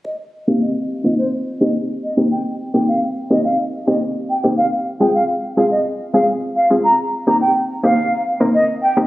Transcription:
X:1
M:4/4
L:1/16
Q:1/4=106
K:Cm
V:1 name="Flute"
e z2 f e z2 e c z2 e z2 e z | g z2 g f z2 e f z2 e z2 g z | f z2 g f z2 f e z2 f z2 f z | b z2 b g z2 f3 z2 e z g z |]
V:2 name="Synth pluck"
z3 [B,CEG]2 z2 [B,CEF]2 z2 [B,CEG]2 z2 [B,CEG]- | [B,CEG] z2 [B,CEG]2 z2 [B,CEG]2 z2 [B,CEG]2 z2 [B,CEG] | z3 [A,CFA]2 z2 [A,CFA]2 z2 [A,CFA]2 z2 [A,CFA] | z3 [B,CEG]2 z2 [B,CEG]2 z2 [B,CEB]2 z2 [B,CEG] |]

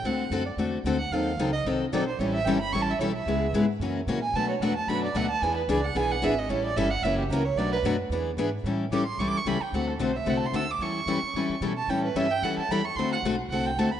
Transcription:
X:1
M:4/4
L:1/8
Q:"Swing" 1/4=223
K:Amix
V:1 name="Violin"
f3 d z3 f | =f3 ^d z2 =d ^B | c e g b (3c' a e c e- | e2 z4 z ^g |
a c f a b d f a | ^g B d f g f e ^d | c d e f e G ^A c | d B z6 |
z2 d' =c' (3^c' d' c' b g | f A =c e (3f a =c' e' d' | c'6 z a | g B e g f a b c' |
=c' f z2 f g a b |]
V:2 name="Steel-string acoustic guitar"
[D,A,=CFA] z [D,A,CFA] z [D,A,CFA] z [D,A,CFA] z | [^D,F,^B,^DA] z [D,F,B,DA] z [D,F,B,DA] z [D,F,B,DA] z | [E,G,CEA] z [E,G,CEA] z [E,G,CEA] z [E,G,CEA] z | [C,^G,B,E^G] z [C,G,B,EG] z [F,CE^A] z [F,CEA] z |
[B,,F,A,DFB] z [B,,F,A,DFB] z [B,,F,A,DFB] z [B,,F,A,DFB] z | [E,B,D^GB] z [E,B,DGB] z [E,B,DGB] z [E,B,DGB] z | [E,G,CEA] z [E,G,CEA] z [F,CE^A] z [F,CEA] z | [B,,F,A,DFB] z [B,,F,A,DFB] z [E,B,D^GB] z [E,B,DGB] z |
[E,G,CEA] z [E,G,CEA] z [E,G,CEA] z [E,G,CEA] z | [D,A,=CFA] z [D,A,CFA] z [D,A,CFA] z [D,A,CFA] z | [E,G,CEA] z [E,G,CEA] z [E,G,CEA] z [E,G,CEA] z | [E,G,CEA] z [E,G,CEA] z [E,G,CEA] z [E,G,CEA] z |
[D,A,=CFA] z [D,A,CFA] z [D,A,CFA] z [D,A,CFA] z |]
V:3 name="Steel-string acoustic guitar"
[D,A,=CFA] z [D,A,CFA] z [D,A,CFA] z [D,A,CFA] z | [^D,F,^B,^DA] z [D,F,B,DA] z [D,F,B,DA] z [D,F,B,DA] z | [E,G,CEA] z [E,G,CEA] z [E,G,CEA] z [E,G,CEA] z | [C,^G,B,E^G] z [C,G,B,EG] z [C,E,^A,CF] z [C,E,A,CF] z |
[B,,F,A,DF] z [B,,F,A,DF] z [B,,F,A,DF] z [B,,F,A,DF] z | [E,B,D^G] z [E,B,DG] z [E,B,DG] z [E,B,DG] z | [E,G,CEA] z [E,G,CEA] z [C,E,^A,CF] z [C,E,A,CF] z | [B,,F,A,DF] z [B,,F,A,DF] z [E,B,D^G] z [E,B,DG] z |
[E,G,CEA] z [E,G,CEA] z [E,G,CEA] z [E,G,CEA] z | [D,A,=CFA] z [D,A,CFA] z [D,A,CFA] z [D,A,CFA] z | [E,G,CEA] z [E,G,CEA] z [E,G,CEA] z [E,G,CEA] z | [E,G,CEA] z [E,G,CEA] z [E,G,CEA] z [E,G,CEA] z |
[D,A,=CFA] z [D,A,CFA] z [D,A,CFA] z [D,A,CFA] z |]
V:4 name="Upright bass" clef=bass
D,,2 F,,2 E,,2 D,,2 | ^D,,2 C,,2 ^B,,,2 =B,,,2 | A,,,2 G,,,2 A,,,2 B,,,2 | C,,2 ^G,,2 F,,2 ^A,,2 |
B,,2 E,,2 F,,2 D,,2 | E,,2 C,,2 B,,,2 ^G,,,2 | A,,,2 G,,,2 F,,,2 C,,2 | B,,,2 F,,2 E,,2 ^G,,2 |
A,,2 A,,,2 B,,, z C,, z | D,,2 B,,,2 =C,,2 D,,2 | E,,2 F,, z G,, z B,,2 | A,,2 G,,2 F,, z E,,2 |
D,,2 B,,,2 =C,,2 D,,2 |]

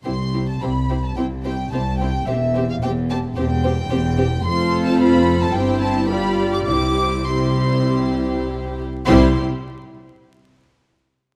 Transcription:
X:1
M:4/4
L:1/16
Q:1/4=107
K:C
V:1 name="Violin section"
c'3 a b3 a g2 g2 a2 g2 | e3 f g2 a2 g8 | c'3 a b3 a g2 a2 b3 d' | d'4 c'8 z4 |
c'2 z12 z2 |]
V:2 name="Violin section"
[Gc]2 [Gc]2 [Gc]2 [Gc]2 [Gc]2 [Gc]2 [Gc]2 [Gc]2 | [Gc]2 [Gc]2 [Gc]2 [Gc]2 [Gc]2 [Gc]2 [Gc]2 [Gc]2 | [Ac]8 [Gc]4 [Gd]4 | [Gc]4 [Gc]8- [Gc]2 z2 |
[Gc]2 z12 z2 |]
V:3 name="Viola section"
[CE]2 [CE]2 [CE]2 [CE]2 [CE]2 [CE]2 [CE]2 [CE]2 | [CG]2 [CG]2 [CG]2 [CG]2 [CG]2 [CG]2 [CG]2 [CG]2 | [CF]8 [CE]4 [G,F]4 | [G,E]4 [G,E]8- [G,E]2 z2 |
[G,E]2 z12 z2 |]
V:4 name="Cello section" clef=bass
C,,4 C,,4 C,,4 C,,4 | E,,4 E,,4 E,,4 E,,4 | F,,8 G,,8 | C,12- C,2 z2 |
C,2 z12 z2 |]
V:5 name="Double bass section" clef=bass
C,,4 C,,4 C,,4 C,,4 | E,,,4 E,,,4 E,,,4 E,,,4 | F,,,8 G,,,8 | C,,12- C,,2 z2 |
C,,2 z12 z2 |]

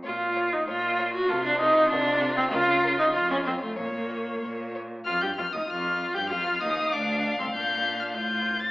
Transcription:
X:1
M:2/4
L:1/16
Q:1/4=97
K:Bbm
V:1 name="Violin"
d2 d2 d2 d2 | =A2 A2 A2 A2 | B2 B2 e2 e2 | d2 d2 d2 d2 |
[K:Eblyd] f' g' f' e' f'3 g' | f'2 e'2 d'3 c' | g'3 f' g'3 a' |]
V:2 name="Violin"
z4 F4- | F8- | F8 | d6 z2 |
[K:Eblyd] z4 f4- | f8- | f8 |]
V:3 name="Viola"
F3 E F3 G | F =D E2 D3 C | F3 E F D C =A, | B,6 z2 |
[K:Eblyd] F G F E F3 G | F2 E2 D3 C | D4 F4 |]
V:4 name="Cello" clef=bass
B,,4 B,,4 | C,4 C,4 | D,4 F,,4 | B,,4 B,,4 |
[K:Eblyd] F,, G,, F,, E,, F,,3 G,, | F,,2 E,,2 D,,3 C,, | B,,4 A,,4 |]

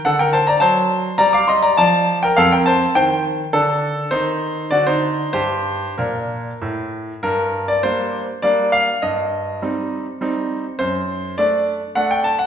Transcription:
X:1
M:3/4
L:1/16
Q:1/4=102
K:Gm
V:1 name="Grand piano"
[A^f] [Bg] [ca] [db] [ca]4 [db] [=fd'] [ec'] [db] | [da]3 [Bg] [Af] [Bg] [ca]2 [cg]2 z2 | [DA]4 [Ec]4 [^Fd] [Ec]3 | [Gc]4 [DB]6 z2 |
B3 d c4 d2 f2 | e8- e2 z2 | c4 d4 ^f g a f |]
V:2 name="Grand piano" clef=bass
D,4 ^F,4 G,4 | F,4 F,,4 E,4 | D,4 E,4 D,4 | G,,4 B,,4 A,,4 |
G,,4 [G,B,D]4 [G,B,D]4 | G,,4 [G,CE]4 [G,CE]4 | ^F,,4 [A,D]4 [A,D]4 |]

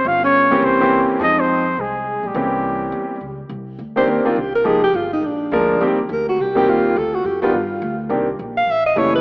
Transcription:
X:1
M:4/4
L:1/8
Q:"Swing" 1/4=208
K:Cphr
V:1 name="Trumpet"
f d3 c3 z | e c3 A3 G- | G6- G z | [K:Cm] z8 |
z8 | z8 | z8 | z8 |]
V:2 name="Alto saxophone"
F D3 C3 z | E C3 A,3 G,- | G,6- G, z | [K:Cm] z3 c B D G B |
A G F E D4 | z2 B ^F G G =F2 | =A ^F G G =F3 z | z3 f =e _e ^c =B |]
V:3 name="Grand piano"
z3 [=E,B,CDG]2 [E,B,CDG]3 | [F,A,CEA]3 z4 z | [=E,B,CDG]4- [E,B,CDG] z3 | [K:Cm] z3 [E,B,CDG]2 [E,B,CDF] z2 |
[F,A,B,EG] z4 z [F,A,B,DB]2 | [E,G,B,CG] z4 [E,G,B,CG]3 | z3 [E,G,=B,DF] z4 | [E,B,CDG] z4 z [=E,G,=A,^C=E]2 |]
V:4 name="Upright bass" clef=bass
G,,,3 B,,, C,,3 z | F,,4 C,,3 B,,, | C,,4 =E,,2 D,,2 | [K:Cm] C,,2 D,,2 E,, z C,,2 |
F,,,2 G,,,2 B,,,2 D,,2 | E,,2 D,,2 C,,2 E,,2 | D,,2 ^F,,2 G,,2 D,,2 | C,,2 B,,,2 =A,,,2 ^F,,,2 |]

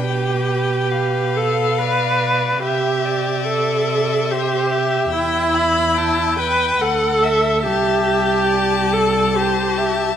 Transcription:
X:1
M:3/4
L:1/8
Q:1/4=71
K:C
V:1 name="Violin"
g2 f4 | e6 | [K:Ador] g b a g f e | a6 |]
V:2 name="Violin"
B4 d2 | e d3 c e- | [K:Ador] e2 g2 f e | e2 d2 c e |]
V:3 name="Viola"
G3 A B2 | G2 A2 G2 | [K:Ador] E3 B A2 | G3 A G2 |]
V:4 name="Cello" clef=bass
B,,6 | C,6 | [K:Ador] E,,4 D,,2 | C,,6 |]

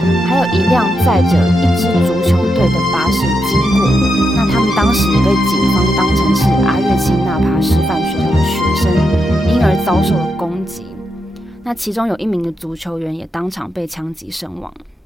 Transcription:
X:1
M:4/4
L:1/16
Q:1/4=94
K:Cm
V:1 name="Violin section"
=a6 g2 f4 c4 | c'4 (3b2 c'2 d'2 e'4 (3c'2 d'2 e'2 | c'8 g6 z2 | g4 (3b2 c'2 b2 e4 g4 |
z16 |]
V:2 name="Ambient pad"
[F,CF=A]16 | [G,CEG]16- | [G,CEG]16 | [G,B,FB]16 |
z16 |]
V:3 name="Synth pluck" clef=bass
F, z2 F F, z =A, C F, F C A, F, z F A, | C, z2 C C, z E, G, C, C G, E, C, z C E, | C, z2 C C, z E, G, C, C G, E, C, z C E, | E, z2 E E, z G, B, E, E B, G, E, z E G, |
z16 |]
V:4 name="Cello section" clef=bass
F,, z2 F,, F,, z F,, F,, F,, F,, F,, F,, F,, z F,, F,, | C,, z2 C,, C,, z C,, C,, C,, C,, C,, C,, C,, z C,, C,, | C,, z2 C,, C,, z C,, C,, C,, C,, C,, C,, C,, z C,, C,, | E,, z2 E,, E,, z E,, E,, E,, E,, E,, E,, E,, z E,, E,, |
z16 |]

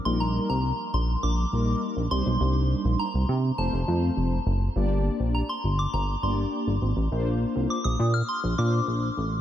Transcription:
X:1
M:4/4
L:1/16
Q:1/4=102
K:Gm
V:1 name="Synth bell"
c' b2 b3 c'2 d'4 z2 c'2- | c'4 b4 a6 z2 | z4 b c'2 d' b2 c'2 z4 | z4 d' e'2 f' c'2 d'2 z4 |]
V:2 name="Analog polysynth"
[G,B,EB]4 z6 [G,B,EB]4 [G,DEc]2- | [G,DEc]4 z4 [A,CFc]2 [A,CFc]4 z2 | [B,DGd]4 z6 [B,DGd]4 z2 | [B,DFc]4 z6 [B,DFc]4 z2 |]
V:3 name="Analog synth bass" clef=bass
B,,,3 C,,2 z B,,,2 B,,,2 B,,,2 z B,,, C,, _C,, | C,,3 B,,, z C,, C,2 F,,, F,,, F,,2 F,,,2 _G,,,2 | G,,,3 B,,,2 z G,,,2 G,,,2 G,,,2 z G,,, _A,,, =A,,, | B,,,3 C,, z B,,, B,,2 z B,,, B,,2 B,,,2 A,,,2 |]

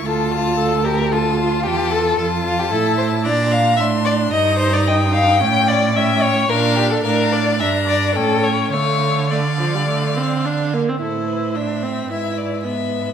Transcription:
X:1
M:4/4
L:1/16
Q:1/4=110
K:Dm
V:1 name="Violin"
a8 a4 a4 | a8 b4 c'4 | b4 g8 g4 | f4 f4 b4 g4 |
f4 f8- f2 z2 | [K:Am] c4 e4 e2 d2 e4 |]
V:2 name="Violin"
A2 F4 B2 A2 F2 G2 A2 | A2 F G A2 c2 d2 f2 e2 d2 | _e2 c d e2 f2 g2 d2 =e2 ^c2 | B2 G A B2 d2 e2 d2 A2 ^c2 |
^c4 d8 z4 | [K:Am] A2 B2 c4 B8 |]
V:3 name="Viola"
F4 A2 G2 F8 | F4 E4 D4 D4 | _E8 ^C4 C4 | D4 D4 D4 ^C4 |
A,4 A,2 F, G, A,2 C2 D2 B, C | [K:Am] E4 D2 C2 E4 B,4 |]
V:4 name="Cello" clef=bass
D,,12 E,,4 | F,,4 A,,4 B,,4 A,,4 | G,,8 A,,8 | B,,4 A,,4 G,,4 A,,4 |
D,12- D,2 z2 | [K:Am] A,,8 ^G,,8 |]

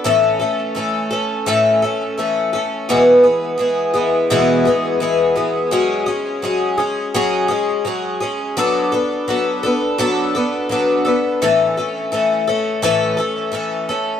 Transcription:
X:1
M:4/4
L:1/8
Q:1/4=85
K:A
V:1 name="Twelve-string acoustic guitar"
[A,,E,A,CA] [A,CA] [E,A,CA] [A,CA] [A,,E,A,CA] [A,CA] [E,A,CA] [A,CA] | [E,,B,,E,G,B,G] [E,G,B,G] [E,G,B,G] [E,G,B,G] [E,,B,,E,G,B,G] [E,G,B,G] [E,G,B,G] [E,G,B,G] | [F,G,CG] [G,CG] [F,G,CG] [G,CG] [F,G,CG] [G,CG] [F,G,CG] [G,CG] | [F,B,DA] [B,DA] [F,B,DA] [B,DA] [F,B,DA] [B,DA] [F,B,DA] [B,DA] |
[A,,E,A,CA] [A,CA] [E,A,CA] [A,CA] [A,,E,A,CA] [A,CA] [E,A,CA] [A,CA] |]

